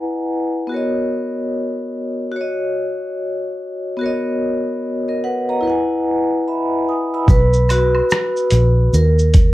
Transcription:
Already playing: E4 B4 D#5 F#5 G#5 A#5
0.67 B3 F#4
0.72 A#4 C#5
0.76 D#5
2.32 F#4
2.36 C#5
2.41 D#5
3.97 B3 F#4
4.01 A#4 C#5
4.06 D#5
5.08 A#4 D#5
5.24 B4 F#5
5.49 D#5 A#5
5.61 E4 B4
5.65 D#5 F#5
5.70 G#5
6.48 E5 B5
6.89 G#5 D#6
7.14 B5 E6
7.28 B1 B4, kick, shaker
7.53 shaker
7.69 F#4, closed hi-hat, high woodblock, shaker
7.95 high woodblock
8.10 cross-stick, shaker
8.37 shaker
8.50 A#1, closed hi-hat, shaker
8.52 shaker
8.93 D#2 A#4, shaker
9.19 shaker
9.34 kick, closed hi-hat, shaker

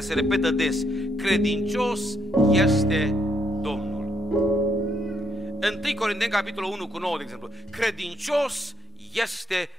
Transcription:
Already playing: C#2 G#3 G#4 F#5
0.15 C4 G#4
1.30 G#3 G#4
2.34 C#2 G#2 C#5
4.31 E4 G#4
4.35 C#5

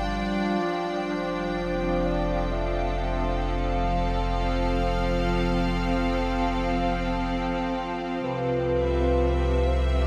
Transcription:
Already playing: G1 F3 G3 D4 F4 D5 G5
0.61 F1 F3 C5
1.72 C4
2.04 A4 D5
2.51 E5
3.47 F5
3.80 F5
4.42 C5
8.23 C2 C3 B4
8.78 E5
9.67 C5
9.96 D5

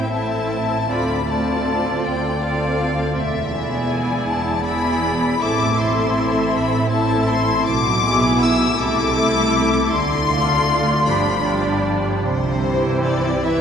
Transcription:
Already playing: A1 A2 G5
0.11 C4 E4 A4 E5 A5
0.88 D2 C4 F4 A4 D5 B5
1.27 C4 F4 A4 D5 A5
2.04 D2 G5
2.42 C4 F4 A4 D5 F5
3.15 E1 E2 E5
3.52 B3 E4 G#4 D5
3.88 G#5
4.27 E1 E2 A5
4.65 B3 E4 G#4 D5 B5
5.39 A1 A2 C4 E4 A4 E5 D6
5.78 C4 E4 A4 E5 C6
6.53 A1 A2 B5
6.89 C4 E4 A4 E5 A5
7.27 C6
7.65 B1 B2 D6
8.01 B3 E4 G#4 E5
8.39 E6
8.77 C2 C3 A3 E4 A4 E5 D6
9.14 A3 E4 A4 E5
9.91 D2 D3 C6
10.29 A3 F4 A4 D5
11.05 G1 G2 F3 D4 G4 D5 B5
11.43 F3 D4 G4 D5
12.22 C2 C3 C5
12.61 E3 E4 G4 C5
13.04 D5
13.44 E1 E2 E3 E4 B4 E5

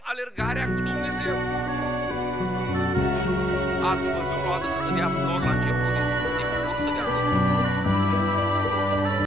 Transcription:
0.38 B1 B2 F#4
0.68 F#3
0.81 D4 D5 F#5
0.96 D5
1.25 B2 D4 F#4
1.54 F#5
1.67 D4 C#5 D5 F#5
1.82 D5
2.11 B2 F#4 B4
2.40 F#3
2.52 D4 D5 F#5
2.68 F#2
2.74 A4
2.94 C#2 C#3 C#4 A#4 E5 F#5
3.25 F#3
3.37 C#4 E5 F#5
3.53 C#5
3.79 C#3 F#4
4.08 E5
4.20 C#4 B4 E5 F#5
4.36 C#5
4.61 C#3 E4 C#5
4.81 E5
4.90 F#3
5.03 C#4 E5 F#5
5.16 C#3
5.42 B1 B2 D4 F#4
5.70 B3
5.84 D4 D5 B5
5.96 D5
6.25 B2 E4 B4
6.52 D5
6.64 D4 B4 D5 B5
6.79 D4
7.04 B2 B3 G4
7.31 F#2
7.45 D4 D5 B5
7.59 B3
7.65 F#4
7.84 G2 D4 E4 G4 D5 B5
8.12 B3
8.24 D4 D5 B5
8.38 D5
8.65 G2 D4 B4
8.92 D5
9.04 C#4 D4 A4 D5 B5
9.19 D4

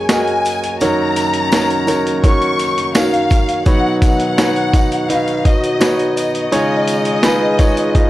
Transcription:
Already playing: F#2 C#3 F#3 G#3 A#3 F#4 G#4 A#4 C#5
0.09 F#4 G#4 A#4 D#5 G#5, snare, closed hi-hat, tambourine
0.27 closed hi-hat
0.45 closed hi-hat, tambourine
0.64 closed hi-hat
0.80 F#2 C#3 D#3 F#3 C#4 D#4 F#4 A#4 C#5 A#5, closed hi-hat, tambourine
1.16 closed hi-hat, tambourine
1.34 closed hi-hat
1.52 D#4 F#4 A#4 C#5, snare, closed hi-hat, tambourine
1.70 closed hi-hat
1.87 D#4 F#4 A#4 C#5, closed hi-hat, tambourine
2.07 closed hi-hat
2.24 D#4 F#4 A#4 C#5 C#6, kick, closed hi-hat, tambourine
2.42 closed hi-hat
2.59 closed hi-hat, tambourine
2.78 closed hi-hat
2.95 D#4 F#4 A#4 C#5 F5, snare, closed hi-hat, tambourine
3.14 closed hi-hat
3.30 kick, closed hi-hat, tambourine
3.49 closed hi-hat
3.66 B2 D#3 F#3 B3 D#4 F#4 B4 C#5 F#5, kick, closed hi-hat, tambourine
4.02 F#5, kick, closed hi-hat, tambourine
4.20 closed hi-hat
4.37 D#4 F#4 B4 C#5, snare, closed hi-hat, tambourine
4.56 closed hi-hat
4.74 D#4 F#4 B4 D#5, kick, closed hi-hat, tambourine
4.92 closed hi-hat
5.08 D#4 F#4 B4 D#5 F5, closed hi-hat, tambourine
5.28 closed hi-hat
5.45 F#3 F#4 D#5, kick, closed hi-hat, tambourine
5.64 closed hi-hat
5.80 D#4 F#4 B4 C#5, snare, closed hi-hat, tambourine
5.99 closed hi-hat
6.16 D#5, closed hi-hat, tambourine
6.35 closed hi-hat
6.51 C#3 D#3 G#3 D#4 F4 G#4 C#5, closed hi-hat, tambourine
6.88 closed hi-hat, tambourine
7.05 closed hi-hat
7.23 D#4 F4 G#4 B4, snare, closed hi-hat, tambourine
7.59 D#4 F4 G#4 C#5, kick, closed hi-hat, tambourine
7.77 closed hi-hat
7.95 D#4 F4 G#4 D#5, kick, closed hi-hat

